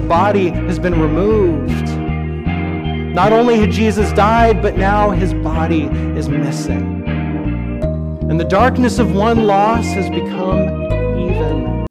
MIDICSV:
0, 0, Header, 1, 5, 480
1, 0, Start_track
1, 0, Key_signature, -3, "major"
1, 0, Tempo, 767263
1, 1057, Time_signature, 4, 2, 24, 8
1, 7425, End_track
2, 0, Start_track
2, 0, Title_t, "Kalimba"
2, 0, Program_c, 0, 108
2, 4893, Note_on_c, 0, 75, 90
2, 4900, Note_on_c, 0, 67, 69
2, 5123, Note_off_c, 0, 75, 0
2, 5127, Note_off_c, 0, 67, 0
2, 5267, Note_on_c, 0, 72, 71
2, 5271, Note_on_c, 0, 63, 56
2, 5371, Note_off_c, 0, 72, 0
2, 5373, Note_off_c, 0, 63, 0
2, 5507, Note_on_c, 0, 70, 70
2, 5512, Note_on_c, 0, 62, 57
2, 5611, Note_off_c, 0, 70, 0
2, 5613, Note_off_c, 0, 62, 0
2, 5750, Note_on_c, 0, 70, 73
2, 5754, Note_on_c, 0, 62, 55
2, 5852, Note_off_c, 0, 70, 0
2, 5854, Note_off_c, 0, 62, 0
2, 5991, Note_on_c, 0, 72, 71
2, 5998, Note_on_c, 0, 63, 52
2, 6093, Note_off_c, 0, 72, 0
2, 6096, Note_off_c, 0, 63, 0
2, 6231, Note_on_c, 0, 70, 74
2, 6234, Note_on_c, 0, 62, 59
2, 6332, Note_off_c, 0, 70, 0
2, 6334, Note_off_c, 0, 62, 0
2, 6822, Note_on_c, 0, 75, 93
2, 6826, Note_on_c, 0, 68, 78
2, 7047, Note_off_c, 0, 75, 0
2, 7049, Note_off_c, 0, 68, 0
2, 7187, Note_on_c, 0, 71, 71
2, 7191, Note_on_c, 0, 63, 54
2, 7290, Note_off_c, 0, 71, 0
2, 7292, Note_off_c, 0, 63, 0
2, 7425, End_track
3, 0, Start_track
3, 0, Title_t, "Analog synth pad"
3, 0, Program_c, 1, 89
3, 4895, Note_on_c, 1, 55, 78
3, 4896, Note_on_c, 1, 63, 72
3, 4897, Note_on_c, 1, 65, 80
3, 6796, Note_off_c, 1, 55, 0
3, 6796, Note_off_c, 1, 63, 0
3, 6818, Note_on_c, 1, 56, 78
3, 6820, Note_on_c, 1, 59, 88
3, 7425, Note_off_c, 1, 56, 0
3, 7425, Note_off_c, 1, 59, 0
3, 7425, Note_off_c, 1, 65, 0
3, 7425, End_track
4, 0, Start_track
4, 0, Title_t, "Clean electric guitar"
4, 0, Program_c, 2, 27
4, 0, Note_on_c, 2, 53, 47
4, 0, Note_on_c, 2, 59, 55
4, 0, Note_on_c, 2, 63, 59
4, 91, Note_on_c, 2, 44, 62
4, 92, Note_off_c, 2, 53, 0
4, 92, Note_off_c, 2, 63, 0
4, 99, Note_off_c, 2, 59, 0
4, 100, Note_on_c, 2, 53, 65
4, 108, Note_on_c, 2, 59, 65
4, 115, Note_on_c, 2, 63, 70
4, 323, Note_off_c, 2, 63, 0
4, 330, Note_on_c, 2, 63, 57
4, 334, Note_off_c, 2, 44, 0
4, 336, Note_off_c, 2, 59, 0
4, 338, Note_off_c, 2, 53, 0
4, 343, Note_on_c, 2, 59, 54
4, 354, Note_on_c, 2, 53, 44
4, 570, Note_off_c, 2, 53, 0
4, 572, Note_on_c, 2, 44, 86
4, 574, Note_off_c, 2, 63, 0
4, 576, Note_off_c, 2, 59, 0
4, 578, Note_on_c, 2, 53, 78
4, 584, Note_on_c, 2, 59, 79
4, 589, Note_on_c, 2, 63, 93
4, 804, Note_off_c, 2, 63, 0
4, 811, Note_on_c, 2, 63, 58
4, 815, Note_off_c, 2, 44, 0
4, 817, Note_off_c, 2, 59, 0
4, 818, Note_off_c, 2, 53, 0
4, 825, Note_on_c, 2, 59, 54
4, 835, Note_on_c, 2, 53, 49
4, 1053, Note_on_c, 2, 51, 75
4, 1055, Note_off_c, 2, 63, 0
4, 1056, Note_off_c, 2, 59, 0
4, 1059, Note_on_c, 2, 58, 86
4, 1064, Note_on_c, 2, 65, 83
4, 1066, Note_off_c, 2, 53, 0
4, 1070, Note_on_c, 2, 67, 85
4, 1282, Note_off_c, 2, 67, 0
4, 1290, Note_on_c, 2, 67, 57
4, 1295, Note_off_c, 2, 51, 0
4, 1297, Note_off_c, 2, 65, 0
4, 1298, Note_off_c, 2, 58, 0
4, 1304, Note_on_c, 2, 65, 50
4, 1316, Note_on_c, 2, 58, 44
4, 1533, Note_off_c, 2, 58, 0
4, 1533, Note_on_c, 2, 51, 80
4, 1534, Note_off_c, 2, 67, 0
4, 1537, Note_off_c, 2, 65, 0
4, 1541, Note_on_c, 2, 58, 80
4, 1545, Note_on_c, 2, 65, 78
4, 1550, Note_on_c, 2, 67, 91
4, 1764, Note_off_c, 2, 67, 0
4, 1772, Note_on_c, 2, 67, 53
4, 1776, Note_off_c, 2, 51, 0
4, 1779, Note_off_c, 2, 65, 0
4, 1780, Note_off_c, 2, 58, 0
4, 1786, Note_on_c, 2, 65, 51
4, 1797, Note_on_c, 2, 58, 46
4, 2010, Note_on_c, 2, 51, 66
4, 2012, Note_off_c, 2, 58, 0
4, 2015, Note_off_c, 2, 67, 0
4, 2020, Note_on_c, 2, 58, 64
4, 2021, Note_off_c, 2, 65, 0
4, 2028, Note_on_c, 2, 65, 72
4, 2034, Note_on_c, 2, 67, 73
4, 2242, Note_off_c, 2, 67, 0
4, 2250, Note_on_c, 2, 67, 54
4, 2255, Note_off_c, 2, 51, 0
4, 2257, Note_off_c, 2, 65, 0
4, 2259, Note_off_c, 2, 58, 0
4, 2264, Note_on_c, 2, 65, 54
4, 2276, Note_on_c, 2, 58, 46
4, 2490, Note_off_c, 2, 58, 0
4, 2492, Note_on_c, 2, 51, 77
4, 2494, Note_off_c, 2, 67, 0
4, 2496, Note_off_c, 2, 65, 0
4, 2498, Note_on_c, 2, 58, 79
4, 2503, Note_on_c, 2, 65, 81
4, 2508, Note_on_c, 2, 67, 87
4, 2720, Note_off_c, 2, 67, 0
4, 2727, Note_on_c, 2, 67, 57
4, 2735, Note_off_c, 2, 51, 0
4, 2735, Note_off_c, 2, 65, 0
4, 2738, Note_off_c, 2, 58, 0
4, 2742, Note_on_c, 2, 65, 53
4, 2752, Note_on_c, 2, 58, 52
4, 2973, Note_off_c, 2, 67, 0
4, 2973, Note_on_c, 2, 44, 84
4, 2979, Note_on_c, 2, 53, 84
4, 2981, Note_off_c, 2, 65, 0
4, 2982, Note_off_c, 2, 58, 0
4, 2985, Note_on_c, 2, 59, 81
4, 2989, Note_on_c, 2, 63, 87
4, 3205, Note_off_c, 2, 63, 0
4, 3213, Note_on_c, 2, 63, 57
4, 3216, Note_off_c, 2, 44, 0
4, 3218, Note_off_c, 2, 59, 0
4, 3219, Note_off_c, 2, 53, 0
4, 3226, Note_on_c, 2, 59, 47
4, 3237, Note_on_c, 2, 53, 44
4, 3452, Note_off_c, 2, 53, 0
4, 3453, Note_on_c, 2, 44, 82
4, 3456, Note_off_c, 2, 63, 0
4, 3458, Note_off_c, 2, 59, 0
4, 3460, Note_on_c, 2, 53, 77
4, 3466, Note_on_c, 2, 59, 81
4, 3472, Note_on_c, 2, 63, 87
4, 3684, Note_off_c, 2, 63, 0
4, 3692, Note_on_c, 2, 63, 56
4, 3696, Note_off_c, 2, 44, 0
4, 3699, Note_off_c, 2, 53, 0
4, 3699, Note_off_c, 2, 59, 0
4, 3707, Note_on_c, 2, 59, 54
4, 3717, Note_on_c, 2, 53, 50
4, 3932, Note_on_c, 2, 51, 63
4, 3935, Note_off_c, 2, 63, 0
4, 3939, Note_off_c, 2, 53, 0
4, 3942, Note_on_c, 2, 55, 65
4, 3943, Note_off_c, 2, 59, 0
4, 3950, Note_on_c, 2, 58, 72
4, 3957, Note_on_c, 2, 62, 68
4, 4164, Note_off_c, 2, 62, 0
4, 4171, Note_on_c, 2, 62, 52
4, 4176, Note_off_c, 2, 51, 0
4, 4178, Note_off_c, 2, 58, 0
4, 4180, Note_off_c, 2, 55, 0
4, 4186, Note_on_c, 2, 58, 55
4, 4197, Note_on_c, 2, 55, 45
4, 4415, Note_off_c, 2, 55, 0
4, 4415, Note_off_c, 2, 62, 0
4, 4416, Note_on_c, 2, 51, 75
4, 4419, Note_off_c, 2, 58, 0
4, 4422, Note_on_c, 2, 55, 81
4, 4426, Note_on_c, 2, 58, 86
4, 4431, Note_on_c, 2, 62, 86
4, 4645, Note_off_c, 2, 62, 0
4, 4653, Note_on_c, 2, 62, 55
4, 4657, Note_off_c, 2, 51, 0
4, 4660, Note_off_c, 2, 55, 0
4, 4661, Note_off_c, 2, 58, 0
4, 4668, Note_on_c, 2, 58, 49
4, 4677, Note_on_c, 2, 55, 52
4, 4895, Note_off_c, 2, 62, 0
4, 4903, Note_off_c, 2, 58, 0
4, 4908, Note_off_c, 2, 55, 0
4, 5618, Note_on_c, 2, 63, 77
4, 5683, Note_off_c, 2, 63, 0
4, 5858, Note_on_c, 2, 67, 95
4, 6099, Note_on_c, 2, 65, 83
4, 6105, Note_off_c, 2, 67, 0
4, 6334, Note_on_c, 2, 70, 97
4, 6345, Note_off_c, 2, 65, 0
4, 6466, Note_off_c, 2, 70, 0
4, 6468, Note_on_c, 2, 67, 81
4, 6577, Note_off_c, 2, 67, 0
4, 6580, Note_on_c, 2, 75, 99
4, 6819, Note_off_c, 2, 75, 0
4, 6822, Note_on_c, 2, 71, 103
4, 7058, Note_off_c, 2, 71, 0
4, 7061, Note_on_c, 2, 70, 91
4, 7425, Note_off_c, 2, 70, 0
4, 7425, End_track
5, 0, Start_track
5, 0, Title_t, "Fingered electric bass"
5, 0, Program_c, 3, 33
5, 97, Note_on_c, 3, 44, 83
5, 289, Note_off_c, 3, 44, 0
5, 337, Note_on_c, 3, 34, 79
5, 529, Note_off_c, 3, 34, 0
5, 576, Note_on_c, 3, 32, 87
5, 769, Note_off_c, 3, 32, 0
5, 818, Note_on_c, 3, 29, 82
5, 1055, Note_on_c, 3, 39, 103
5, 1065, Note_off_c, 3, 29, 0
5, 1248, Note_off_c, 3, 39, 0
5, 1301, Note_on_c, 3, 39, 93
5, 1492, Note_off_c, 3, 39, 0
5, 1540, Note_on_c, 3, 41, 90
5, 1731, Note_off_c, 3, 41, 0
5, 1783, Note_on_c, 3, 39, 81
5, 2022, Note_on_c, 3, 51, 88
5, 2031, Note_off_c, 3, 39, 0
5, 2213, Note_off_c, 3, 51, 0
5, 2264, Note_on_c, 3, 41, 77
5, 2454, Note_off_c, 3, 41, 0
5, 2499, Note_on_c, 3, 39, 88
5, 2691, Note_off_c, 3, 39, 0
5, 2740, Note_on_c, 3, 34, 85
5, 2932, Note_off_c, 3, 34, 0
5, 2978, Note_on_c, 3, 32, 94
5, 3170, Note_off_c, 3, 32, 0
5, 3218, Note_on_c, 3, 32, 81
5, 3459, Note_on_c, 3, 41, 74
5, 3469, Note_off_c, 3, 32, 0
5, 3651, Note_off_c, 3, 41, 0
5, 3701, Note_on_c, 3, 39, 85
5, 3938, Note_on_c, 3, 51, 89
5, 3947, Note_off_c, 3, 39, 0
5, 4130, Note_off_c, 3, 51, 0
5, 4183, Note_on_c, 3, 41, 78
5, 4373, Note_off_c, 3, 41, 0
5, 4422, Note_on_c, 3, 39, 74
5, 4612, Note_off_c, 3, 39, 0
5, 4659, Note_on_c, 3, 34, 80
5, 4851, Note_off_c, 3, 34, 0
5, 4898, Note_on_c, 3, 39, 103
5, 5090, Note_off_c, 3, 39, 0
5, 5138, Note_on_c, 3, 39, 91
5, 5330, Note_off_c, 3, 39, 0
5, 5375, Note_on_c, 3, 41, 83
5, 5568, Note_off_c, 3, 41, 0
5, 5613, Note_on_c, 3, 39, 89
5, 5854, Note_on_c, 3, 51, 98
5, 5864, Note_off_c, 3, 39, 0
5, 6047, Note_off_c, 3, 51, 0
5, 6095, Note_on_c, 3, 41, 83
5, 6393, Note_off_c, 3, 41, 0
5, 6579, Note_on_c, 3, 39, 91
5, 6770, Note_off_c, 3, 39, 0
5, 6817, Note_on_c, 3, 32, 102
5, 7009, Note_off_c, 3, 32, 0
5, 7059, Note_on_c, 3, 32, 93
5, 7250, Note_off_c, 3, 32, 0
5, 7296, Note_on_c, 3, 34, 80
5, 7425, Note_off_c, 3, 34, 0
5, 7425, End_track
0, 0, End_of_file